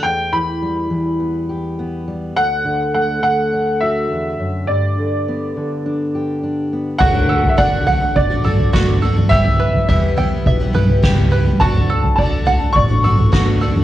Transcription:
<<
  \new Staff \with { instrumentName = "Upright piano" } { \time 4/4 \key d \major \tempo 4 = 104 g''8 b''2. r8 | fis''4 fis''8 fis''4 e''4. | d''2. r4 | fis''8.~ fis''32 e''32 fis''4 d''4. r8 |
e''2. r4 | a''4 a''4 cis'''4. r8 | }
  \new Staff \with { instrumentName = "Five-string banjo" } { \time 4/4 \key d \major r1 | r1 | r1 | fis'8 a'8 d''8 fis''8 d''8 a'8 fis'8 a'8 |
g'8 b'8 e''8 g''8 e''8 b'8 g'8 b'8 | fis'8 a'8 d''8 fis''8 d''8 a'8 fis'8 a'8 | }
  \new Staff \with { instrumentName = "Twelve-string acoustic guitar" } { \time 4/4 \key d \major r1 | r1 | r1 | <d a d' fis'>16 <a d' fis'>8. <d a d' fis'>8 <d a d' fis'>16 <a d' fis'>8 <a d' fis'>16 <d a d' fis'>8 <d a d' fis'>8 <d a d' fis'>16 <a d' fis'>16 |
<e, b, e g b g'>16 <e g b g'>8. <e, b, e g b g'>8 <e g b g'>8. <e g b g'>16 <e g b g'>8 <e, b, e g b g'>8 <e g b g'>16 <e g b g'>16 | <d a d' fis'>16 <a d' fis'>8. <d a d' fis'>8 <d a d' fis'>16 <a d' fis'>8 <a d' fis'>16 <d a d' fis'>16 <a d' fis'>16 <d a d' fis'>8 <d a d' fis'>16 <a d' fis'>16 | }
  \new Staff \with { instrumentName = "Steel-string acoustic guitar" } { \clef bass \time 4/4 \key d \major << { r4 g4 b8 g'8 b8 g8 | r4 a4 d'8 fis'4. | r4 b4 d'8 g'8 d'8 b8 | r1 |
r1 | r1 | } \\ { e,8 e4 e2~ e8 | d,8 d4 d4. e,8 fis,8 | g,8 d4 d2~ d8~ | d1 |
r1 | r1 | } >> }
  \new Staff \with { instrumentName = "Upright bass" } { \clef bass \time 4/4 \key d \major r1 | r1 | r1 | d,4 d,4 a,,4 d,4 |
e,4 e,4 b,,4 cis,4 | d,4 d,4 a,,4 d,4 | }
  \new DrumStaff \with { instrumentName = "Drums" } \drummode { \time 4/4 r4 r4 r4 r4 | r4 r4 r4 r4 | r4 r4 r4 r4 | <cymc bd tomfh>16 tomfh8 tomfh16 bd8 tomfh8 <bd tomfh>8 toml16 tomfh16 <bd sn toml>8. toml16 |
<bd tomfh>16 tomfh8 tomfh16 bd8 tomfh8 <bd tomfh>8 toml16 tomfh16 <bd sn toml>8. toml16 | <bd tomfh>16 tomfh8 tomfh16 bd8 tomfh8 <bd tomfh>8 toml16 tomfh16 <bd sn toml>8. toml16 | }
>>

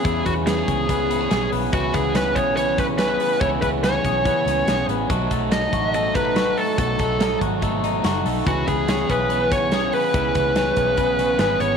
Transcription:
<<
  \new Staff \with { instrumentName = "Lead electric guitar" } { \time 4/4 \key cis \minor \tempo 4 = 143 gis'8 fis'8 gis'2~ gis'8 r8 | fis'8 gis'8 b'8 cis''8 cis''8 b'8 b'4 | cis''8 b'8 cis''2~ cis''8 r8 | r4 dis''4 dis''8 b'4 a'8 |
a'4. r2 r8 | fis'8 gis'4 b'4 cis''4 b'8~ | b'2. b'8 cis''8 | }
  \new Staff \with { instrumentName = "Clean electric guitar" } { \time 4/4 \key cis \minor <e b cis' gis'>8 b8 b16 cis'16 gis'8 b8 b16 cis'16 gis'8 b8 | e8 b8 cis'8 gis'8 b8 cis'8 fis'16 gis'16 b8 | e8 b8 b16 cis'16 gis'8 b8 cis'8 gis'8 b8 | fis8 a8 dis'8 fis'8 a8 dis'8 fis'8 a8 |
fis8 a8 dis'8 fis'8 a8 dis'8 fis'8 a8 | e8 b8 cis'8 gis'8 b8 cis'8 gis'8 b8 | e8 b8 cis'8 gis'8 b8 cis'8 gis'8 b8 | }
  \new Staff \with { instrumentName = "Overdriven electric guitar" } { \time 4/4 \key cis \minor <e b cis' gis'>8 <b cis' gis'>8 <e b cis' gis'>4 <e b cis' gis'>4 <e b cis' gis'>4 | <cis e b cis' gis'>8 <b cis' gis'>8 <e b cis' gis'>4 <cis e b cis' gis'>4 <e b cis' gis'>4 | <cis e b cis' gis'>8 <b cis' gis'>8 <e b cis' gis'>4 <cis e b cis' gis'>4 <e b cis' gis'>4 | <b, fis a dis' a'>8 <a dis' a'>8 <fis a dis' a'>8 <a dis' a'>8 <b, fis a dis' a'>4 <fis a dis' a'>4 |
<b, fis a dis' a'>8 <a dis' a'>8 <fis a dis' a'>4 <b, fis a dis' a'>4 <fis a dis' a'>8 <a dis' a'>8 | <cis e b cis' gis'>8 <b cis' gis'>8 <e b cis' gis'>8 <b cis' gis'>8 <cis e b cis' gis'>4 <e b cis' gis'>8 <b cis' gis'>8 | <cis e b cis' gis'>8 <b cis' gis'>8 <e b cis' gis'>4 <cis e b cis' gis'>4 <e b cis' gis'>4 | }
  \new Staff \with { instrumentName = "Fingered electric bass" } { \clef bass \time 4/4 \key cis \minor e,8 e,4 cis,4. b,,8 b,,8 | cis,8 cis,4 b,,2 r8 | cis,8 cis,4 b,,8. r16 cis,8 b,,8 a,,8 | b,,8 b,,4 a,,2 r8 |
b,,8 b,,4 gis,,4. fis,,8 b,,8 | cis,8 cis,4 b,,2 r8 | cis,8 cis,4 b,,4. gis,,8 gis,,8 | }
  \new DrumStaff \with { instrumentName = "Drums" } \drummode { \time 4/4 <hh bd>8 <hh bd>8 <hh sn>8 <hh bd>8 <hh bd>8 hh8 <hh sn>8 hho8 | <hh bd>8 <hh bd>8 <hh sn>8 <hh bd>8 hh8 <hh bd sn>8 <hh sn>8 hho8 | <hh bd>8 <hh bd>8 <hh sn>8 <hh bd>8 <hh bd>8 <hh sn>8 <hh sn>8 hh8 | <hh bd>8 <hh bd>8 <hh sn>8 <hh bd>8 hh8 <hh bd sn>8 <hh sn>8 hho8 |
<hh bd>8 <hh bd>8 <hh sn>8 <hh bd>8 <hh bd>8 hh8 <hh sn>8 hho8 | <hh bd>8 <hh bd>8 <hh sn>8 <hh bd>8 hh8 <hh bd>8 <hh sn>8 hho8 | <hh bd>8 <hh bd>8 <hh sn>8 <hh bd>8 <hh bd>8 <hh sn>8 <hh sn>8 hh8 | }
>>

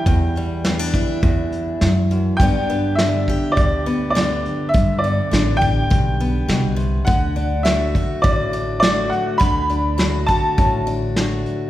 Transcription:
<<
  \new Staff \with { instrumentName = "Upright piano" } { \time 4/4 \key g \major \tempo 4 = 103 g''2. r4 | g''4 e''4 d''4 d''4 | e''8 d''4 g''2 r8 | fis''4 e''4 d''4 d''8 fis''8 |
b''4. a''4 r4. | }
  \new Staff \with { instrumentName = "Steel-string acoustic guitar" } { \time 4/4 \key g \major << { <g e'>8 g8 b16 d'16 e'2~ e'8 | <d b d' g'>8 b8 d'8 g'4 b8 g'4 | r8 b8 d'8 g'4 b4. | r8 d'8 fis'8 fis'4 d'8 fis'4 |
r8 d'8 fis'8 fis'4 d'8 fis'4 | } \\ { e,4 e4 e,4 e,8 fis,8 | g,4 d4 g,4 d4 | g,4 d4 g,4 b,8 c8 | d4 a4 a,4 a4 |
d4 a4 a,4 a4 | } >> }
  \new Staff \with { instrumentName = "Upright bass" } { \clef bass \time 4/4 \key g \major e,2 e,4 fis,4 | g,2 d,2 | g,4 a,,4 b,,4 c,4 | d,2 a,,2 |
d,2 a,,2 | }
  \new DrumStaff \with { instrumentName = "Drums" } \drummode { \time 4/4 <hh bd>8 hh8 <hh sn>8 <hh bd>8 <hh bd>8 hh8 <hh sn>8 hh8 | <hh bd>8 hh8 <hh sn>8 <hh bd>8 <hh bd>8 hh8 <hh sn>8 hh8 | <hh bd>8 hh8 <hh sn>8 <hh bd>8 <hh bd>8 hh8 <hh sn>8 hh8 | <hh bd>8 hh8 <hh sn>8 <hh bd>8 <hh bd>8 hh8 <hh sn>8 hh8 |
<hh bd>8 hh8 <hh sn>8 <hh bd>8 <hh bd>8 hh8 <hh sn>8 hh8 | }
>>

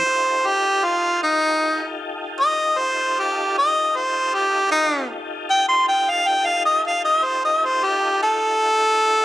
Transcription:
<<
  \new Staff \with { instrumentName = "Harmonica" } { \time 12/8 \key f \major \tempo 4. = 52 c''8 g'8 f'8 ees'4 r8 ees''8 c''8 g'8 ees''8 c''8 g'8 | ees'8 r8 g''16 c'''16 g''16 f''16 g''16 f''16 ees''16 f''16 ees''16 c''16 ees''16 c''16 g'8 a'4. | }
  \new Staff \with { instrumentName = "Tonewheel organ" } { \time 12/8 \key f \major <ees' f' g' a'>1. | <ees' f' g' a'>1. | }
>>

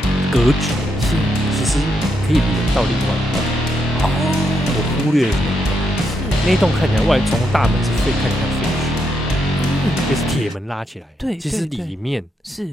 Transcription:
<<
  \new Staff \with { instrumentName = "Distorted electric guitar" } { \clef bass \time 4/4 \key ees \major \tempo 4 = 91 <fis, des fis>8 <g, d g>8 <c, g,>8 <des, aes, des>4 <aes, ees aes>8 <c, g,>8 <bes, f bes>8 | <c, g, c>4 <ees, bes, ees>4 <fis, cis fis>4 <ees, bes, ees>8 r8 | <fis, des fis>8 <g, d g>8 <c, g,>8 <des, aes, des>4 <aes, ees aes>8 <c, g,>8 <bes, f bes>8 | <c, g, c>4 <ees, bes, ees>4 <fis, cis fis>4 <ees, bes, ees>8 r8 | }
  \new Staff \with { instrumentName = "Distorted electric guitar" } { \clef bass \time 4/4 \key ees \major <fis, des fis>8 <g, d g>8 <c, g,>8 <des, aes, des>4 <aes, ees aes>8 <c, g,>8 <bes, f bes>8 | <c, g, c>4 <ees, bes, ees>4 <fis, cis fis>4 <ees, bes, ees>8 r8 | <fis, des fis>8 <g, d g>8 <c, g,>8 <des, aes, des>4 <aes, ees aes>8 <c, g,>8 <bes, f bes>8 | <c, g, c>4 <ees, bes, ees>4 <fis, cis fis>4 <ees, bes, ees>8 r8 | }
  \new Staff \with { instrumentName = "Distorted electric guitar" } { \clef bass \time 4/4 \key ees \major <fis, des fis>8 <g, d g>8 <c, g,>8 <des, aes, des>4 <aes, ees aes>8 <c, g,>8 <bes, f bes>8 | <c, g, c>4 <ees, bes, ees>4 <fis, cis fis>4 <ees, bes, ees>8 r8 | <fis, des fis>8 <g, d g>8 <c, g,>8 <des, aes, des>4 <aes, ees aes>8 <c, g,>8 <bes, f bes>8 | <c, g, c>4 <ees, bes, ees>4 <fis, cis fis>4 <ees, bes, ees>8 r8 | }
  \new Staff \with { instrumentName = "Fingered electric bass" } { \clef bass \time 4/4 \key ees \major fis,,8 g,,8 c,,8 des,,4 aes,,8 c,,8 bes,,8 | c,,4 ees,,4 fis,,4 ees,,8 r8 | fis,,8 g,,8 c,,8 des,,4 aes,,8 c,,8 bes,,8 | c,,4 ees,,4 fis,,4 ees,,8 r8 | }
  \new DrumStaff \with { instrumentName = "Drums" } \drummode { \time 4/4 <bd cymr>8 <bd cymr>8 <cymr sn>8 <bd cymr>8 cymr8 <bd cymr sn>8 <cymr sn>8 <bd cymr>16 sn16 | <cymc bd>8 cymr8 <cymr sn>8 <cymr sn>8 <bd cymr>8 <cymr sn>8 <cymr sn>8 cymr16 sn16 | <bd cymr>8 <bd cymr>8 <cymr sn>8 <cymc bd>8 r8 <bd cymr sn>8 <cymr sn>8 <bd cymr>16 sn16 | <cymc bd>8 cymr8 <cymr sn>8 <cymr sn>8 <bd cymr>8 cymr8 <cymr sn>8 cymr16 sn16 | }
>>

